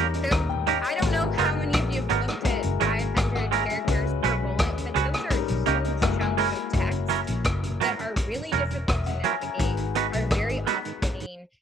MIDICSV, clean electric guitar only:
0, 0, Header, 1, 2, 480
1, 0, Start_track
1, 0, Tempo, 714286
1, 688, Time_signature, 4, 2, 24, 8
1, 7569, End_track
2, 0, Start_track
2, 0, Title_t, "Clean electric guitar"
2, 0, Program_c, 0, 27
2, 450, Note_on_c, 0, 58, 84
2, 454, Note_on_c, 0, 61, 90
2, 457, Note_on_c, 0, 67, 84
2, 461, Note_on_c, 0, 70, 96
2, 517, Note_off_c, 0, 58, 0
2, 519, Note_off_c, 0, 61, 0
2, 521, Note_off_c, 0, 67, 0
2, 523, Note_off_c, 0, 70, 0
2, 927, Note_on_c, 0, 54, 86
2, 933, Note_on_c, 0, 59, 90
2, 936, Note_on_c, 0, 63, 92
2, 940, Note_on_c, 0, 70, 97
2, 996, Note_off_c, 0, 54, 0
2, 999, Note_off_c, 0, 59, 0
2, 1000, Note_off_c, 0, 63, 0
2, 1002, Note_off_c, 0, 70, 0
2, 1408, Note_on_c, 0, 54, 92
2, 1413, Note_on_c, 0, 59, 107
2, 1416, Note_on_c, 0, 63, 105
2, 1419, Note_on_c, 0, 70, 98
2, 1476, Note_off_c, 0, 54, 0
2, 1478, Note_off_c, 0, 59, 0
2, 1480, Note_off_c, 0, 63, 0
2, 1481, Note_off_c, 0, 70, 0
2, 1885, Note_on_c, 0, 56, 98
2, 1888, Note_on_c, 0, 61, 97
2, 1893, Note_on_c, 0, 64, 104
2, 1896, Note_on_c, 0, 70, 107
2, 1954, Note_off_c, 0, 56, 0
2, 1956, Note_off_c, 0, 61, 0
2, 1958, Note_off_c, 0, 64, 0
2, 1960, Note_off_c, 0, 70, 0
2, 2363, Note_on_c, 0, 56, 92
2, 2369, Note_on_c, 0, 61, 92
2, 2372, Note_on_c, 0, 64, 93
2, 2376, Note_on_c, 0, 70, 98
2, 2433, Note_off_c, 0, 56, 0
2, 2436, Note_off_c, 0, 61, 0
2, 2437, Note_off_c, 0, 64, 0
2, 2439, Note_off_c, 0, 70, 0
2, 2844, Note_on_c, 0, 56, 82
2, 2848, Note_on_c, 0, 61, 85
2, 2853, Note_on_c, 0, 66, 85
2, 2856, Note_on_c, 0, 71, 89
2, 2913, Note_off_c, 0, 56, 0
2, 2915, Note_off_c, 0, 61, 0
2, 2918, Note_off_c, 0, 66, 0
2, 2919, Note_off_c, 0, 71, 0
2, 3325, Note_on_c, 0, 56, 89
2, 3330, Note_on_c, 0, 61, 95
2, 3334, Note_on_c, 0, 66, 90
2, 3337, Note_on_c, 0, 71, 103
2, 3394, Note_off_c, 0, 56, 0
2, 3396, Note_off_c, 0, 61, 0
2, 3398, Note_off_c, 0, 66, 0
2, 3400, Note_off_c, 0, 71, 0
2, 3805, Note_on_c, 0, 58, 93
2, 3811, Note_on_c, 0, 61, 89
2, 3814, Note_on_c, 0, 67, 98
2, 3817, Note_on_c, 0, 70, 85
2, 3874, Note_off_c, 0, 58, 0
2, 3876, Note_off_c, 0, 61, 0
2, 3878, Note_off_c, 0, 67, 0
2, 3879, Note_off_c, 0, 70, 0
2, 4284, Note_on_c, 0, 56, 84
2, 4289, Note_on_c, 0, 61, 81
2, 4293, Note_on_c, 0, 64, 96
2, 4297, Note_on_c, 0, 70, 88
2, 4353, Note_off_c, 0, 56, 0
2, 4356, Note_off_c, 0, 61, 0
2, 4357, Note_off_c, 0, 64, 0
2, 4359, Note_off_c, 0, 70, 0
2, 4763, Note_on_c, 0, 54, 76
2, 4768, Note_on_c, 0, 61, 86
2, 4772, Note_on_c, 0, 64, 90
2, 4776, Note_on_c, 0, 70, 82
2, 4833, Note_off_c, 0, 54, 0
2, 4835, Note_off_c, 0, 61, 0
2, 4837, Note_off_c, 0, 64, 0
2, 4839, Note_off_c, 0, 70, 0
2, 5246, Note_on_c, 0, 54, 79
2, 5252, Note_on_c, 0, 61, 78
2, 5254, Note_on_c, 0, 64, 88
2, 5259, Note_on_c, 0, 70, 98
2, 5314, Note_off_c, 0, 54, 0
2, 5317, Note_off_c, 0, 61, 0
2, 5318, Note_off_c, 0, 64, 0
2, 5320, Note_off_c, 0, 70, 0
2, 5726, Note_on_c, 0, 54, 79
2, 5731, Note_on_c, 0, 61, 83
2, 5734, Note_on_c, 0, 64, 84
2, 5738, Note_on_c, 0, 70, 91
2, 5794, Note_off_c, 0, 54, 0
2, 5797, Note_off_c, 0, 61, 0
2, 5799, Note_off_c, 0, 64, 0
2, 5800, Note_off_c, 0, 70, 0
2, 6208, Note_on_c, 0, 54, 74
2, 6213, Note_on_c, 0, 61, 82
2, 6217, Note_on_c, 0, 64, 82
2, 6220, Note_on_c, 0, 70, 82
2, 6276, Note_off_c, 0, 54, 0
2, 6278, Note_off_c, 0, 61, 0
2, 6280, Note_off_c, 0, 64, 0
2, 6282, Note_off_c, 0, 70, 0
2, 6689, Note_on_c, 0, 59, 76
2, 6694, Note_on_c, 0, 63, 88
2, 6698, Note_on_c, 0, 66, 86
2, 6701, Note_on_c, 0, 71, 84
2, 6756, Note_off_c, 0, 59, 0
2, 6759, Note_off_c, 0, 63, 0
2, 6761, Note_off_c, 0, 66, 0
2, 6762, Note_off_c, 0, 71, 0
2, 7170, Note_on_c, 0, 59, 78
2, 7174, Note_on_c, 0, 63, 81
2, 7177, Note_on_c, 0, 66, 87
2, 7181, Note_on_c, 0, 71, 92
2, 7237, Note_off_c, 0, 59, 0
2, 7239, Note_off_c, 0, 63, 0
2, 7240, Note_off_c, 0, 66, 0
2, 7243, Note_off_c, 0, 71, 0
2, 7569, End_track
0, 0, End_of_file